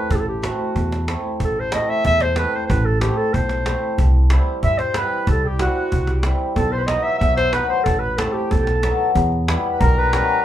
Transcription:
Already playing: B4
0.10 A1 A4, cajon bass
0.16 G4
0.20 A4
0.29 G4
0.42 A3 C4 E4 F#4, cajon slap
0.76 E2, cajon bass
0.92 cajon slap
1.08 A3 C4 E4, cajon slap
1.40 A1, cajon bass
1.45 A4
1.56 cajon slap
1.60 C5
1.72 A3 C4 E4 D#5, cajon slap
1.89 E5, cajon slap
2.05 E2 E5, cajon bass
2.20 C5, cajon slap
2.36 A3 C4 E4 B4, cajon slap
2.55 C5
2.66 A1 B4 C5, cajon bass
2.85 A4
3.01 A3 C4 E4 G4, cajon slap
3.17 A4
3.33 B1 C5, cajon bass
3.49 cajon slap
3.66 A3 C4 E4, cajon slap
3.98 C2, cajon bass
4.14 cajon slap
4.30 G3 C4 E4, cajon slap
4.46 cajon slap
4.63 G2 E5, cajon bass
4.79 C5, cajon slap
4.94 G3 C4 E4 B4, cajon slap
5.27 C2 A4, cajon bass
5.45 G4
5.59 G3 C4 E4 F#4, cajon slap
5.76 cajon slap
5.92 C2, cajon bass
6.07 G4, cajon slap
6.23 G3 C4 E4, cajon slap
6.39 cajon slap
6.56 B1 A4, cajon bass
6.72 C5, cajon slap
6.77 B4 C5
6.87 F#3 B3 D#4 D#5, cajon slap
7.03 E5
7.18 B1 E5, cajon bass
7.37 C5, cajon slap
7.51 F#3 B3 D#4 B4 C5, cajon slap
7.69 C5
7.83 A1 A4, cajon bass
7.99 B4, cajon slap
8.16 A3 C4 E4 A4 B4, cajon slap
8.33 G4
8.51 B1 A4, cajon bass
8.57 G4
8.62 A4
8.67 cajon slap
8.83 F#3 B3 D#4, cajon slap
9.15 E2, cajon bass
9.32 cajon slap
9.48 G3 B3 E4, cajon slap
9.72 B4
9.80 B1 A#4, cajon bass
9.99 B4
10.13 G3 B3 C#4 B4, cajon slap
10.30 cajon slap

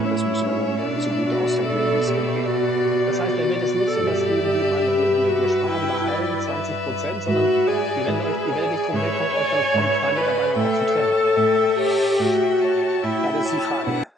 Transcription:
Already playing: A2
0.03 E4 C#5 E5
0.46 C#4
0.84 B2 D4 D5
1.26 F#4
1.65 A4
2.07 G4
2.46 F#4 D5
3.07 G4
3.27 F#4 D5
3.87 A4
4.06 G2 G4 E5
4.88 B4
5.29 F#4
5.68 E4 G5
6.08 D5
6.47 B4 E5
7.26 G#2 F#4 B4 E5
7.67 G#4 D5 G#5
8.07 G#2 B4 E5
8.49 D5 G#5
8.91 G#2 B4 C#5 E5
9.33 D5 G#5
9.74 G#2 B4 E5
10.15 B4 D5 G#5
10.55 A2 A4 E5 G5
10.95 C#5 A5
11.36 A2 E5 G5
11.77 G4 C#5 A5
12.18 A2 F#4 E5 G5
12.62 C#5 A5
13.03 A2 E4 E5 G5
13.45 C#5 A5
13.85 B2 D4 B4 F#5

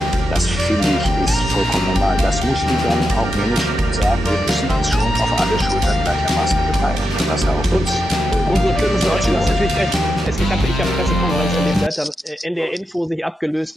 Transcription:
Already playing: D2 D4 G4 A#4 G5
0.13 D2, kick, ride
0.36 F2, kick, ride
0.58 F2 D5, ride
0.81 D2 F5, snare, ride
1.05 D2 G5, kick, ride
1.27 A#1 A#5, kick, ride
1.50 A#1, ride
1.63 snare
1.72 G1, snare, ride
1.96 G1 G5, kick, ride
2.19 D2 F5, kick, ride
2.41 D2 G5, ride
2.62 D#2
2.66 snare
2.78 snare
2.87 D#2, snare
3.01 snare
3.10 G1 A#3 D4 G4 A#4, kick, ride
3.33 G1, ride
3.56 D2, snare, ride
3.79 D2, kick, ride
4.01 F2, kick, ride
4.24 F2 F4 A#4 D5, ride
4.46 D2 F5, snare, ride
4.69 D2 C5 E5 G5, kick, ride
4.92 A#1 A#5, kick, ride
5.14 A#1, ride
5.38 G1, snare, ride
5.60 G1 G5, kick, ride
5.82 D2 F5, kick, ride
6.05 D2 G5, ride
6.28 D#2, snare, ride
6.51 D#2, kick, ride
6.72 G1 A#3 D4 G4, kick, ride
6.97 G1, ride
7.09 snare
7.18 D2, snare, ride
7.41 D2, kick, ride
7.64 F2, kick, ride
7.87 F2 G5, ride
8.09 D2 G5, snare, ride
8.33 D2, kick, ride
8.54 A#1 F5, kick, ride
8.77 A#1 D5, ride
9.01 G1, snare, ride
9.24 G1 A#4 D5 F5, kick, ride
9.47 D2, kick, ride
9.69 D2, ride
9.92 D#2 G5, snare, ride
10.16 D#2, snare
10.26 floor tom
10.38 G1 G2, kick, crash
10.60 C2 C3, kick, open hi-hat
10.82 G3 A#4, snare, open hi-hat
11.05 F1 F2 G3 C5, kick, open hi-hat
11.29 A#3 D5, open hi-hat
11.50 C4 D5, open hi-hat
11.73 G1 G2 D4 G5, snare, open hi-hat

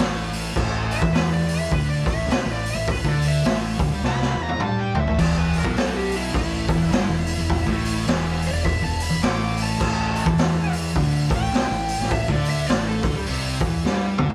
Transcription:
Already playing: A1 A2
0.00 snare
0.33 open hi-hat
0.56 A1 A2, kick, crash
0.91 E5, open hi-hat
1.01 E2 E3, kick
1.13 B4, snare, open hi-hat
1.33 D5
1.48 open hi-hat
1.54 E5
1.72 D2 D3 B4, kick, open hi-hat
1.90 D5
2.06 A1 A2, kick, open hi-hat
2.10 E5
2.28 C2 C3 B4, snare, open hi-hat
2.45 A1 A2
2.51 D5
2.66 open hi-hat
2.71 A1 E5
2.75 A2
2.88 B4, kick, open hi-hat
3.04 D2 D3, kick
3.09 D5
3.21 open hi-hat
3.28 E5
3.44 A1 A2, snare, open hi-hat
3.79 D2 D3, kick, open hi-hat
3.90 G2 G3
4.01 C2 C3, snare
4.06 B5
4.22 snare
4.36 E2 E3
4.43 A#5
4.49 high tom
4.59 G2 G3 A5, mid tom
4.80 G5
4.94 D2 D3, floor tom
5.00 E5
5.06 A1 A2, floor tom
5.18 E1 E2 D5, kick, open hi-hat, crash
5.38 B4
5.53 A#4, open hi-hat
5.64 B1 B2, kick
5.76 A4, snare, open hi-hat
5.96 G4
6.11 open hi-hat
6.16 E4
6.33 A1 A2 E4, kick, open hi-hat
6.68 E1 E2, kick, open hi-hat
6.90 G1 G2, snare, open hi-hat
7.08 E1 E2
7.26 open hi-hat
7.37 E1 E2
7.50 kick, open hi-hat
7.66 A1 A2, kick
7.85 open hi-hat
8.06 E1 E2, snare, open hi-hat
8.42 open hi-hat
8.47 D5
8.52 E1 E2
8.64 E5, kick, open hi-hat
8.81 E1 E2 A5
9.00 B5, open hi-hat
9.08 E1 E2
9.21 A1 A2 D6, snare, open hi-hat
9.57 open hi-hat
9.62 A5
9.80 A1 A2, kick, crash
10.15 open hi-hat
10.26 E2 E3, kick
10.38 snare, open hi-hat
10.73 open hi-hat
10.96 D2 D3, kick, open hi-hat
11.30 A1 A2, kick, open hi-hat
11.36 G5
11.53 C2 C3, snare, open hi-hat
11.70 A1 A2
11.88 open hi-hat
11.99 A1 A2, snare
12.10 E5, kick, open hi-hat
12.28 D2 D3 D5, kick
12.45 open hi-hat
12.50 E5
12.67 A1 A2 D5, snare, open hi-hat
12.88 A4
13.03 D2 D3, kick, open hi-hat
13.14 G2 G3
13.26 C2 C3, open hi-hat
13.60 E2 E3, kick, open hi-hat
13.84 G2 G3, snare
14.18 D2 D3, mid tom
14.30 A1 A2, floor tom

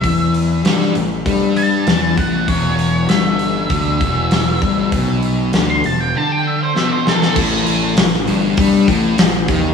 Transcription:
Already playing: E5
0.03 E2 E3, kick, open hi-hat
0.34 open hi-hat
0.64 G2 G3, snare, open hi-hat
0.81 snare
0.94 A1 A2, open hi-hat
1.25 G2 G3, kick, open hi-hat
1.56 A5, open hi-hat
1.87 E2 E3, snare, open hi-hat
2.18 A1 A2 F#5, kick, open hi-hat
2.48 E1 E2 C#5, kick, open hi-hat
2.79 open hi-hat
3.09 G1 G2 E5, snare, open hi-hat
3.39 open hi-hat
3.70 D2 D3, kick, open hi-hat
4.00 E1 E2, kick, open hi-hat
4.31 snare, open hi-hat
4.62 G1 G2, kick, open hi-hat
4.92 B1 B2, kick, open hi-hat
5.23 open hi-hat
5.53 D2 D3, snare, open hi-hat
5.70 C6
5.84 E1 E2 A5, open hi-hat
6.00 G5
6.15 D3 A5
6.32 G5
6.47 E5
6.63 C5
6.75 B2 E5, snare
6.92 C5
7.05 E2 A4, snare
7.22 snare
7.36 A1 A2, kick, crash
7.67 open hi-hat
7.97 A1 A2, snare, open hi-hat
8.13 snare
8.28 G1 G2, open hi-hat
8.57 G2 G3, kick, open hi-hat
8.88 A1 A2, kick, open hi-hat
9.18 A1 A2, snare, open hi-hat
9.48 D#2 D#3, kick, open hi-hat

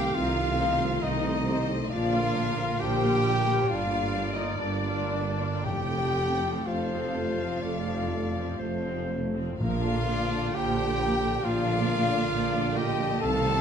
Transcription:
Already playing: D#3 A3 C4 G4 F5 G5
0.15 C2 C3 C4 D#4 F4 F5
0.37 A3 C4
0.58 C4 D#4
0.81 A3 C4
1.02 C2 C3 C4 D#4 D#5
1.24 A3 C4
1.46 C4 D#4 C5
1.69 A3 C4
1.91 A#1 A#2 D3 F3 A#3 D4 F4 D5 F5
2.15 A#3 F4
2.36 F3 D4 A#4
2.59 A#3 F4
2.79 A#1 A#2 F3 D4 G4 C5 G5
3.02 A#3 F4
3.23 F3 D4 A#4
3.46 A#3 F4
3.67 G1 G2 D3 G3 A#3 D4 F4 D5 F5
3.90 A#3 F4
4.13 G3 D4
4.33 A#3 D#4 F4 D#5
4.57 G1 G2 D3 G3 A#3 D4 D5
4.61 D4
4.84 A#3 F4
5.11 G3 D4
5.38 A#3 F4
5.63 F1 F2 C3 A3 G4 A4 G5
5.92 F3 C4
6.18 A3
6.42 F3 C4
6.65 F1 F2 C3 A3 F4 C5 F5
6.91 F3 C4
7.15 A3
7.39 F3 C4
7.62 F1 F2 A3 D5
7.85 F3 C4
8.10 A3
8.35 F3 C4
8.59 F1 F2 A3 C5
8.84 F3 C4
9.09 A3
9.35 F3 C4
9.59 A#1 A#2 D3 F3 A#3 F4 A#4 F5
9.83 D3 D4
10.06 F3 A#3
10.10 D5
10.30 D3 D4
10.53 A#1 A#2 F3 A#3 G4 C5 G5
10.76 D3 D4
10.98 F3 A#3 A#4
11.21 D3 D4
11.43 A#1 A#2 D3 F3 A#3 F4 D5 F5
11.65 D3 D4
11.86 F3 A#3
12.08 D3 D4
12.31 A#1 A#2 F3 A#3 D5
12.54 D3 D4
12.75 F3 A#3 G4 D#5 G5
12.98 D3 D4
13.19 C2 C3 D#3 A3 A4 A5
13.24 F5
13.43 D#3 C4

